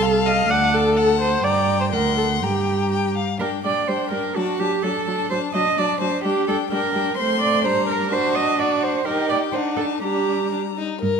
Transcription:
Already playing: cello C2, viola A4
0.02 violin F5 A5
0.26 violin D#5, viola F5
0.49 cello D2, violin D5 A5, viola F#5
0.74 viola A4
0.97 violin F#5 A5
1.21 viola C5
1.44 cello G2, viola D5, violin G5 A#5
1.81 viola C5
1.92 cello D2, viola A#4, violin F#5 C6
2.18 viola A4
2.42 cello G2, viola G4, violin G5 A#5
2.92 violin G5
3.16 violin F5
3.40 viola G3, violin D4 G5, cello A#4
3.64 viola G3, violin D4 G5, cello D5
3.88 viola G3, violin D4 G5, cello C5
4.11 viola G3, violin D4 G5, cello A#4
4.36 viola F#3, violin D4 A5, cello F#4
4.59 viola F#3, violin D4 A5, cello G4
4.83 viola F#3, violin D4 A5, cello A4
5.06 viola F#3, violin D4 A5
5.30 viola F#3, violin D4 A5, cello C5
5.54 viola F#3, violin D4 A5, cello D#5
5.77 viola F#3, violin D4 A5, cello D5
6.01 viola F#3, violin D4 A5, cello C5
6.24 viola G3, violin D4 G5, cello G4
6.47 viola G3, violin D4 G5, cello A4
6.71 viola G3, violin D4 G5, cello A#4
6.93 viola G3, violin D4 G5
7.17 viola A3, violin C4 C6, cello C5
7.42 cello D5
7.64 viola G3, violin D4 A#5, cello C5
7.89 cello A#4
8.11 viola D4, violin F#4 A5, cello C5
8.35 cello D#5
8.58 violin F#4 F#5, cello D5
8.83 cello C5
9.05 viola D#4, violin G4 G5, cello A#4
9.29 cello D5
9.52 viola D4, violin D#4 F#5, cello C5
9.77 cello A4, violin A5
10.02 viola G3, violin D4 A#5, cello G4
10.53 violin D4
10.77 violin D#4
11.01 cello G2, violin A#4

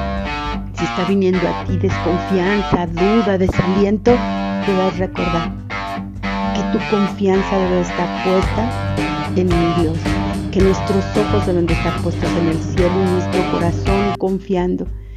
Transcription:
Already playing: overdriven electric guitar G2
0.26 overdriven electric guitar D3
0.53 overdriven electric guitar G2
0.79 overdriven electric guitar A#2
1.08 overdriven electric guitar G2
1.34 overdriven electric guitar G2
1.62 overdriven electric guitar G2
1.90 overdriven electric guitar G2
2.46 overdriven electric guitar D3
2.71 overdriven electric guitar G2
2.98 overdriven electric guitar A#2
3.25 overdriven electric guitar G2
3.54 overdriven electric guitar G2
3.82 overdriven electric guitar G2
4.08 overdriven electric guitar G2
4.62 overdriven electric guitar D3
4.90 overdriven electric guitar G2
5.17 overdriven electric guitar A#2
5.44 overdriven electric guitar G2
5.71 overdriven electric guitar G2
5.97 overdriven electric guitar G2
6.24 overdriven electric guitar G2
6.80 overdriven electric guitar D3
7.08 overdriven electric guitar G2
7.34 overdriven electric guitar F2
7.89 overdriven electric guitar G2
8.16 overdriven electric guitar A#2
8.42 picked electric bass G1, overdriven electric guitar G2, kick, closed hi-hat
8.71 closed hi-hat
8.96 picked electric bass D2, overdriven electric guitar D3, snare, closed hi-hat
9.24 picked electric bass G1, overdriven electric guitar G2, closed hi-hat
9.51 picked electric bass A#1, overdriven electric guitar A#2, kick, closed hi-hat
9.78 picked electric bass G1, overdriven electric guitar G2, closed hi-hat
9.93 snare
10.05 picked electric bass G1, overdriven electric guitar G2, snare, closed hi-hat
10.33 picked electric bass G1, overdriven electric guitar G2, closed hi-hat
10.60 picked electric bass G1, overdriven electric guitar G2, kick, closed hi-hat
10.88 closed hi-hat
11.14 picked electric bass D2, overdriven electric guitar D3, snare, closed hi-hat
11.42 picked electric bass G1, overdriven electric guitar G2, closed hi-hat
11.69 picked electric bass A#1, overdriven electric guitar A#2, kick, closed hi-hat
11.95 picked electric bass G1, overdriven electric guitar G2, closed hi-hat
12.11 snare
12.23 picked electric bass G1, overdriven electric guitar G2, snare, closed hi-hat
12.51 picked electric bass G1, overdriven electric guitar G2, closed hi-hat
12.77 picked electric bass G1, overdriven electric guitar G2, kick, closed hi-hat
13.06 closed hi-hat
13.32 picked electric bass D2, overdriven electric guitar D3, snare, closed hi-hat
13.59 picked electric bass G1, overdriven electric guitar G2, closed hi-hat
13.87 picked electric bass A#1, overdriven electric guitar A#2, kick, closed hi-hat

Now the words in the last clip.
si está viniendo a ti desconfianza, duda, desaliento, puedas recordar que tu confianza debe estar puesta en Dios, que nuestros ojos deben de estar puestos en el cielo y nuestro corazón confiando